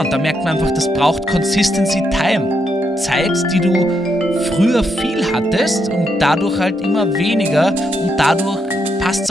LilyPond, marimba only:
\new Staff \with { instrumentName = "Marimba" } { \time 12/8 \key c \major \tempo 4. = 129 << { <b' e''>4 f''8 e''4 d''4 r8 g'8 g'4 d''8 | e''4 f''8 e''4 d''4 r8 f'8 f'4 c''8 | c''4 d''8 c''4 b'4. a'8 a'4 e''8 | b'4 c''8 b'4. r4 g'8 g'4 d''8 |
e''4 f''8 e''4 d''4 r8 g'8 g'4 d''8 | } \\ { c'4 r8 g'4 g'8 r4 g4 g4 | c'4 r8 g'4 g'8 r4 f4 f4 | a4 r8 e'4 e'4 r8 e'4 a4 | g4 r8 d'4 d'4 r8 d'4 g4 |
c'4 r8 g'4 g'8 r4 g4 g4 | } >> }